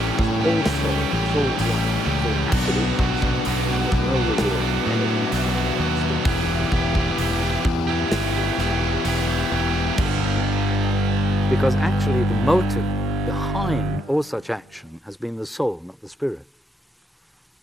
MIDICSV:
0, 0, Header, 1, 7, 480
1, 0, Start_track
1, 0, Tempo, 931677
1, 1298, Time_signature, 4, 2, 24, 8
1, 7719, End_track
2, 0, Start_track
2, 0, Title_t, "String section"
2, 0, Program_c, 0, 48
2, 0, Note_on_c, 0, 69, 83
2, 0, Note_on_c, 0, 79, 75
2, 0, Note_on_c, 0, 85, 89
2, 1277, Note_off_c, 0, 69, 0
2, 1278, Note_off_c, 0, 79, 0
2, 1278, Note_off_c, 0, 85, 0
2, 1305, Note_on_c, 0, 71, 84
2, 1305, Note_on_c, 0, 86, 92
2, 1306, Note_on_c, 0, 78, 79
2, 2253, Note_off_c, 0, 78, 0
2, 2266, Note_on_c, 0, 76, 81
2, 3204, Note_off_c, 0, 71, 0
2, 3204, Note_off_c, 0, 86, 0
2, 3214, Note_off_c, 0, 76, 0
2, 3228, Note_on_c, 0, 67, 82
2, 3228, Note_on_c, 0, 76, 74
2, 3230, Note_on_c, 0, 86, 89
2, 4176, Note_off_c, 0, 86, 0
2, 4180, Note_on_c, 0, 85, 87
2, 5126, Note_off_c, 0, 67, 0
2, 5126, Note_off_c, 0, 76, 0
2, 5131, Note_off_c, 0, 85, 0
2, 5146, Note_on_c, 0, 62, 81
2, 5146, Note_on_c, 0, 71, 71
2, 5147, Note_on_c, 0, 79, 85
2, 7179, Note_off_c, 0, 62, 0
2, 7179, Note_off_c, 0, 71, 0
2, 7180, Note_off_c, 0, 79, 0
2, 7719, End_track
3, 0, Start_track
3, 0, Title_t, "Overdriven electric guitar"
3, 0, Program_c, 1, 29
3, 454, Note_on_c, 1, 67, 83
3, 464, Note_on_c, 1, 61, 77
3, 471, Note_on_c, 1, 55, 73
3, 573, Note_off_c, 1, 55, 0
3, 579, Note_off_c, 1, 61, 0
3, 586, Note_off_c, 1, 67, 0
3, 934, Note_on_c, 1, 67, 76
3, 945, Note_on_c, 1, 61, 72
3, 953, Note_on_c, 1, 55, 74
3, 1054, Note_off_c, 1, 55, 0
3, 1060, Note_off_c, 1, 61, 0
3, 1065, Note_off_c, 1, 67, 0
3, 2374, Note_on_c, 1, 66, 82
3, 2383, Note_on_c, 1, 62, 75
3, 2391, Note_on_c, 1, 59, 68
3, 2498, Note_off_c, 1, 59, 0
3, 2502, Note_off_c, 1, 62, 0
3, 2504, Note_off_c, 1, 66, 0
3, 2853, Note_on_c, 1, 66, 82
3, 2863, Note_on_c, 1, 62, 66
3, 2871, Note_on_c, 1, 59, 64
3, 2977, Note_off_c, 1, 59, 0
3, 2983, Note_off_c, 1, 62, 0
3, 2984, Note_off_c, 1, 66, 0
3, 4295, Note_on_c, 1, 67, 79
3, 4304, Note_on_c, 1, 64, 76
3, 4313, Note_on_c, 1, 59, 64
3, 4416, Note_off_c, 1, 59, 0
3, 4421, Note_off_c, 1, 64, 0
3, 4427, Note_off_c, 1, 67, 0
3, 4777, Note_on_c, 1, 67, 75
3, 4788, Note_on_c, 1, 64, 69
3, 4795, Note_on_c, 1, 59, 56
3, 4896, Note_off_c, 1, 59, 0
3, 4903, Note_off_c, 1, 64, 0
3, 4908, Note_off_c, 1, 67, 0
3, 7719, End_track
4, 0, Start_track
4, 0, Title_t, "Overdriven electric guitar"
4, 0, Program_c, 2, 29
4, 0, Note_on_c, 2, 45, 103
4, 0, Note_on_c, 2, 52, 97
4, 0, Note_on_c, 2, 55, 60
4, 0, Note_on_c, 2, 61, 70
4, 0, Note_on_c, 2, 67, 77
4, 83, Note_off_c, 2, 52, 0
4, 88, Note_off_c, 2, 55, 0
4, 89, Note_on_c, 2, 52, 84
4, 94, Note_on_c, 2, 55, 87
4, 95, Note_off_c, 2, 61, 0
4, 100, Note_off_c, 2, 67, 0
4, 101, Note_on_c, 2, 61, 88
4, 106, Note_on_c, 2, 67, 87
4, 203, Note_off_c, 2, 67, 0
4, 209, Note_on_c, 2, 67, 75
4, 212, Note_off_c, 2, 45, 0
4, 214, Note_off_c, 2, 61, 0
4, 220, Note_on_c, 2, 61, 77
4, 221, Note_off_c, 2, 55, 0
4, 227, Note_on_c, 2, 55, 60
4, 453, Note_off_c, 2, 52, 0
4, 573, Note_on_c, 2, 52, 86
4, 574, Note_off_c, 2, 55, 0
4, 578, Note_off_c, 2, 61, 0
4, 580, Note_on_c, 2, 55, 92
4, 583, Note_off_c, 2, 67, 0
4, 584, Note_on_c, 2, 61, 94
4, 589, Note_on_c, 2, 67, 94
4, 685, Note_off_c, 2, 67, 0
4, 691, Note_on_c, 2, 67, 83
4, 695, Note_off_c, 2, 61, 0
4, 701, Note_on_c, 2, 61, 76
4, 703, Note_off_c, 2, 55, 0
4, 709, Note_on_c, 2, 55, 70
4, 810, Note_off_c, 2, 52, 0
4, 811, Note_on_c, 2, 45, 104
4, 815, Note_off_c, 2, 55, 0
4, 816, Note_on_c, 2, 52, 101
4, 819, Note_off_c, 2, 61, 0
4, 821, Note_on_c, 2, 55, 110
4, 822, Note_off_c, 2, 67, 0
4, 825, Note_on_c, 2, 61, 97
4, 828, Note_on_c, 2, 67, 111
4, 1047, Note_off_c, 2, 52, 0
4, 1053, Note_on_c, 2, 52, 87
4, 1055, Note_off_c, 2, 55, 0
4, 1059, Note_off_c, 2, 61, 0
4, 1062, Note_on_c, 2, 55, 91
4, 1065, Note_off_c, 2, 67, 0
4, 1065, Note_on_c, 2, 61, 99
4, 1071, Note_on_c, 2, 67, 88
4, 1167, Note_off_c, 2, 67, 0
4, 1173, Note_on_c, 2, 67, 84
4, 1177, Note_off_c, 2, 61, 0
4, 1183, Note_on_c, 2, 61, 68
4, 1184, Note_off_c, 2, 55, 0
4, 1190, Note_on_c, 2, 55, 68
4, 1281, Note_off_c, 2, 45, 0
4, 1281, Note_off_c, 2, 52, 0
4, 1281, Note_off_c, 2, 67, 0
4, 1286, Note_off_c, 2, 61, 0
4, 1290, Note_off_c, 2, 55, 0
4, 1294, Note_on_c, 2, 47, 100
4, 1301, Note_on_c, 2, 54, 100
4, 1304, Note_on_c, 2, 59, 103
4, 1309, Note_on_c, 2, 62, 107
4, 1312, Note_on_c, 2, 66, 109
4, 1528, Note_off_c, 2, 54, 0
4, 1534, Note_on_c, 2, 54, 83
4, 1540, Note_off_c, 2, 59, 0
4, 1542, Note_on_c, 2, 59, 88
4, 1545, Note_off_c, 2, 62, 0
4, 1546, Note_off_c, 2, 66, 0
4, 1547, Note_on_c, 2, 62, 98
4, 1553, Note_on_c, 2, 66, 91
4, 1648, Note_off_c, 2, 66, 0
4, 1654, Note_on_c, 2, 66, 81
4, 1660, Note_off_c, 2, 62, 0
4, 1662, Note_on_c, 2, 62, 75
4, 1669, Note_off_c, 2, 59, 0
4, 1671, Note_on_c, 2, 59, 65
4, 1769, Note_off_c, 2, 47, 0
4, 1775, Note_on_c, 2, 47, 105
4, 1776, Note_off_c, 2, 54, 0
4, 1782, Note_on_c, 2, 54, 111
4, 1783, Note_off_c, 2, 59, 0
4, 1785, Note_on_c, 2, 59, 104
4, 1786, Note_off_c, 2, 66, 0
4, 1787, Note_off_c, 2, 62, 0
4, 1789, Note_on_c, 2, 62, 103
4, 1792, Note_on_c, 2, 66, 110
4, 1890, Note_off_c, 2, 66, 0
4, 1896, Note_on_c, 2, 66, 84
4, 1905, Note_off_c, 2, 62, 0
4, 1907, Note_on_c, 2, 62, 70
4, 1911, Note_off_c, 2, 59, 0
4, 1913, Note_on_c, 2, 59, 67
4, 2009, Note_off_c, 2, 54, 0
4, 2015, Note_on_c, 2, 54, 80
4, 2019, Note_off_c, 2, 59, 0
4, 2021, Note_on_c, 2, 59, 84
4, 2025, Note_off_c, 2, 62, 0
4, 2026, Note_off_c, 2, 66, 0
4, 2027, Note_on_c, 2, 62, 80
4, 2032, Note_on_c, 2, 66, 80
4, 2135, Note_off_c, 2, 66, 0
4, 2137, Note_off_c, 2, 47, 0
4, 2141, Note_on_c, 2, 66, 79
4, 2148, Note_off_c, 2, 62, 0
4, 2150, Note_on_c, 2, 62, 71
4, 2155, Note_off_c, 2, 59, 0
4, 2158, Note_on_c, 2, 59, 64
4, 2377, Note_off_c, 2, 54, 0
4, 2499, Note_on_c, 2, 54, 85
4, 2504, Note_off_c, 2, 59, 0
4, 2506, Note_on_c, 2, 59, 79
4, 2509, Note_off_c, 2, 62, 0
4, 2511, Note_off_c, 2, 66, 0
4, 2511, Note_on_c, 2, 62, 84
4, 2517, Note_on_c, 2, 66, 90
4, 2614, Note_off_c, 2, 66, 0
4, 2620, Note_on_c, 2, 66, 77
4, 2626, Note_off_c, 2, 62, 0
4, 2628, Note_on_c, 2, 62, 68
4, 2634, Note_off_c, 2, 59, 0
4, 2637, Note_on_c, 2, 59, 65
4, 2737, Note_off_c, 2, 54, 0
4, 2739, Note_on_c, 2, 47, 108
4, 2743, Note_on_c, 2, 54, 105
4, 2745, Note_off_c, 2, 59, 0
4, 2747, Note_on_c, 2, 59, 100
4, 2750, Note_off_c, 2, 62, 0
4, 2750, Note_off_c, 2, 66, 0
4, 2752, Note_on_c, 2, 62, 106
4, 2756, Note_on_c, 2, 66, 120
4, 2972, Note_off_c, 2, 54, 0
4, 2978, Note_on_c, 2, 54, 84
4, 2983, Note_off_c, 2, 59, 0
4, 2985, Note_on_c, 2, 59, 88
4, 2987, Note_off_c, 2, 62, 0
4, 2990, Note_off_c, 2, 66, 0
4, 2990, Note_on_c, 2, 62, 90
4, 2996, Note_on_c, 2, 66, 92
4, 3092, Note_off_c, 2, 66, 0
4, 3099, Note_on_c, 2, 66, 76
4, 3106, Note_off_c, 2, 62, 0
4, 3108, Note_on_c, 2, 62, 72
4, 3113, Note_off_c, 2, 59, 0
4, 3115, Note_on_c, 2, 59, 65
4, 3205, Note_off_c, 2, 47, 0
4, 3205, Note_off_c, 2, 54, 0
4, 3205, Note_off_c, 2, 66, 0
4, 3217, Note_on_c, 2, 52, 100
4, 3222, Note_off_c, 2, 59, 0
4, 3224, Note_on_c, 2, 59, 96
4, 3227, Note_off_c, 2, 62, 0
4, 3229, Note_on_c, 2, 64, 105
4, 3234, Note_on_c, 2, 67, 103
4, 3453, Note_off_c, 2, 52, 0
4, 3459, Note_off_c, 2, 59, 0
4, 3460, Note_on_c, 2, 52, 80
4, 3465, Note_off_c, 2, 64, 0
4, 3465, Note_on_c, 2, 59, 81
4, 3469, Note_off_c, 2, 67, 0
4, 3471, Note_on_c, 2, 64, 92
4, 3475, Note_on_c, 2, 67, 90
4, 3572, Note_off_c, 2, 67, 0
4, 3578, Note_on_c, 2, 67, 83
4, 3583, Note_off_c, 2, 64, 0
4, 3589, Note_on_c, 2, 64, 80
4, 3590, Note_off_c, 2, 59, 0
4, 3596, Note_on_c, 2, 59, 67
4, 3691, Note_off_c, 2, 52, 0
4, 3698, Note_off_c, 2, 59, 0
4, 3698, Note_on_c, 2, 52, 90
4, 3704, Note_off_c, 2, 64, 0
4, 3704, Note_on_c, 2, 59, 97
4, 3709, Note_off_c, 2, 67, 0
4, 3710, Note_on_c, 2, 64, 91
4, 3715, Note_on_c, 2, 67, 101
4, 3811, Note_off_c, 2, 67, 0
4, 3817, Note_on_c, 2, 67, 70
4, 3821, Note_off_c, 2, 64, 0
4, 3827, Note_off_c, 2, 59, 0
4, 3827, Note_on_c, 2, 64, 63
4, 3833, Note_on_c, 2, 59, 64
4, 3932, Note_off_c, 2, 52, 0
4, 3937, Note_off_c, 2, 59, 0
4, 3938, Note_on_c, 2, 52, 76
4, 3943, Note_off_c, 2, 64, 0
4, 3943, Note_on_c, 2, 59, 78
4, 3949, Note_off_c, 2, 67, 0
4, 3949, Note_on_c, 2, 64, 83
4, 3955, Note_on_c, 2, 67, 88
4, 4048, Note_off_c, 2, 67, 0
4, 4054, Note_on_c, 2, 67, 78
4, 4057, Note_off_c, 2, 64, 0
4, 4064, Note_on_c, 2, 64, 68
4, 4065, Note_off_c, 2, 59, 0
4, 4071, Note_on_c, 2, 59, 60
4, 4299, Note_off_c, 2, 52, 0
4, 4415, Note_on_c, 2, 52, 79
4, 4417, Note_off_c, 2, 59, 0
4, 4423, Note_off_c, 2, 64, 0
4, 4423, Note_on_c, 2, 59, 83
4, 4428, Note_off_c, 2, 67, 0
4, 4429, Note_on_c, 2, 64, 81
4, 4434, Note_on_c, 2, 67, 84
4, 4530, Note_off_c, 2, 67, 0
4, 4536, Note_on_c, 2, 67, 78
4, 4539, Note_off_c, 2, 64, 0
4, 4545, Note_off_c, 2, 59, 0
4, 4546, Note_on_c, 2, 64, 67
4, 4551, Note_on_c, 2, 59, 62
4, 4650, Note_off_c, 2, 52, 0
4, 4656, Note_off_c, 2, 59, 0
4, 4656, Note_on_c, 2, 52, 94
4, 4662, Note_off_c, 2, 64, 0
4, 4662, Note_on_c, 2, 59, 105
4, 4665, Note_off_c, 2, 67, 0
4, 4668, Note_on_c, 2, 64, 105
4, 4672, Note_on_c, 2, 67, 109
4, 4887, Note_off_c, 2, 52, 0
4, 4894, Note_off_c, 2, 59, 0
4, 4894, Note_on_c, 2, 52, 75
4, 4899, Note_off_c, 2, 64, 0
4, 4900, Note_on_c, 2, 59, 77
4, 4903, Note_off_c, 2, 67, 0
4, 4905, Note_on_c, 2, 64, 83
4, 4909, Note_on_c, 2, 67, 91
4, 5006, Note_off_c, 2, 67, 0
4, 5013, Note_on_c, 2, 67, 79
4, 5015, Note_off_c, 2, 64, 0
4, 5021, Note_on_c, 2, 64, 60
4, 5024, Note_off_c, 2, 59, 0
4, 5030, Note_on_c, 2, 59, 59
4, 5122, Note_off_c, 2, 67, 0
4, 5123, Note_off_c, 2, 52, 0
4, 5127, Note_off_c, 2, 64, 0
4, 5130, Note_on_c, 2, 43, 90
4, 5131, Note_off_c, 2, 59, 0
4, 5142, Note_on_c, 2, 50, 94
4, 5151, Note_on_c, 2, 55, 116
4, 7184, Note_off_c, 2, 43, 0
4, 7195, Note_off_c, 2, 50, 0
4, 7205, Note_off_c, 2, 55, 0
4, 7719, End_track
5, 0, Start_track
5, 0, Title_t, "Fingered electric bass"
5, 0, Program_c, 3, 33
5, 99, Note_on_c, 3, 45, 91
5, 291, Note_off_c, 3, 45, 0
5, 340, Note_on_c, 3, 37, 94
5, 532, Note_off_c, 3, 37, 0
5, 579, Note_on_c, 3, 33, 92
5, 772, Note_off_c, 3, 33, 0
5, 821, Note_on_c, 3, 33, 94
5, 1013, Note_off_c, 3, 33, 0
5, 1062, Note_on_c, 3, 37, 94
5, 1254, Note_off_c, 3, 37, 0
5, 1299, Note_on_c, 3, 35, 102
5, 1492, Note_off_c, 3, 35, 0
5, 1540, Note_on_c, 3, 35, 98
5, 1733, Note_off_c, 3, 35, 0
5, 1784, Note_on_c, 3, 35, 99
5, 1976, Note_off_c, 3, 35, 0
5, 2021, Note_on_c, 3, 35, 94
5, 2214, Note_off_c, 3, 35, 0
5, 2269, Note_on_c, 3, 35, 88
5, 2458, Note_off_c, 3, 35, 0
5, 2504, Note_on_c, 3, 45, 98
5, 2696, Note_off_c, 3, 45, 0
5, 2741, Note_on_c, 3, 35, 95
5, 2934, Note_off_c, 3, 35, 0
5, 2983, Note_on_c, 3, 39, 96
5, 3175, Note_off_c, 3, 39, 0
5, 3222, Note_on_c, 3, 28, 108
5, 3414, Note_off_c, 3, 28, 0
5, 3463, Note_on_c, 3, 28, 90
5, 3655, Note_off_c, 3, 28, 0
5, 3699, Note_on_c, 3, 28, 93
5, 3893, Note_off_c, 3, 28, 0
5, 3942, Note_on_c, 3, 40, 92
5, 4135, Note_off_c, 3, 40, 0
5, 4179, Note_on_c, 3, 31, 89
5, 4373, Note_off_c, 3, 31, 0
5, 4420, Note_on_c, 3, 28, 85
5, 4613, Note_off_c, 3, 28, 0
5, 4661, Note_on_c, 3, 28, 91
5, 4854, Note_off_c, 3, 28, 0
5, 4902, Note_on_c, 3, 28, 89
5, 5095, Note_off_c, 3, 28, 0
5, 5144, Note_on_c, 3, 31, 106
5, 7177, Note_off_c, 3, 31, 0
5, 7719, End_track
6, 0, Start_track
6, 0, Title_t, "Muted overdriven electric guitar strokes"
6, 93, Note_on_c, 9, 29, 48
6, 144, Note_off_c, 9, 29, 0
6, 2018, Note_on_c, 9, 29, 49
6, 2070, Note_off_c, 9, 29, 0
6, 3942, Note_on_c, 9, 29, 46
6, 3993, Note_off_c, 9, 29, 0
6, 7719, End_track
7, 0, Start_track
7, 0, Title_t, "Drums"
7, 96, Note_on_c, 9, 36, 89
7, 148, Note_off_c, 9, 36, 0
7, 338, Note_on_c, 9, 38, 115
7, 338, Note_on_c, 9, 46, 71
7, 389, Note_off_c, 9, 38, 0
7, 389, Note_off_c, 9, 46, 0
7, 818, Note_on_c, 9, 46, 74
7, 869, Note_off_c, 9, 46, 0
7, 1298, Note_on_c, 9, 49, 123
7, 1299, Note_on_c, 9, 36, 116
7, 1349, Note_off_c, 9, 49, 0
7, 1350, Note_off_c, 9, 36, 0
7, 1539, Note_on_c, 9, 36, 84
7, 1591, Note_off_c, 9, 36, 0
7, 1660, Note_on_c, 9, 36, 77
7, 1711, Note_off_c, 9, 36, 0
7, 1778, Note_on_c, 9, 46, 67
7, 1829, Note_off_c, 9, 46, 0
7, 2019, Note_on_c, 9, 36, 87
7, 2071, Note_off_c, 9, 36, 0
7, 2258, Note_on_c, 9, 38, 117
7, 2258, Note_on_c, 9, 46, 63
7, 2309, Note_off_c, 9, 38, 0
7, 2309, Note_off_c, 9, 46, 0
7, 2741, Note_on_c, 9, 46, 67
7, 2792, Note_off_c, 9, 46, 0
7, 3222, Note_on_c, 9, 36, 115
7, 3222, Note_on_c, 9, 46, 69
7, 3273, Note_off_c, 9, 36, 0
7, 3273, Note_off_c, 9, 46, 0
7, 3462, Note_on_c, 9, 36, 85
7, 3513, Note_off_c, 9, 36, 0
7, 3581, Note_on_c, 9, 36, 84
7, 3633, Note_off_c, 9, 36, 0
7, 3700, Note_on_c, 9, 46, 66
7, 3752, Note_off_c, 9, 46, 0
7, 3941, Note_on_c, 9, 36, 88
7, 3992, Note_off_c, 9, 36, 0
7, 4181, Note_on_c, 9, 38, 115
7, 4181, Note_on_c, 9, 46, 69
7, 4232, Note_off_c, 9, 38, 0
7, 4232, Note_off_c, 9, 46, 0
7, 4423, Note_on_c, 9, 38, 33
7, 4474, Note_off_c, 9, 38, 0
7, 4662, Note_on_c, 9, 46, 77
7, 4714, Note_off_c, 9, 46, 0
7, 5142, Note_on_c, 9, 36, 111
7, 5142, Note_on_c, 9, 57, 90
7, 5193, Note_off_c, 9, 57, 0
7, 5194, Note_off_c, 9, 36, 0
7, 7719, End_track
0, 0, End_of_file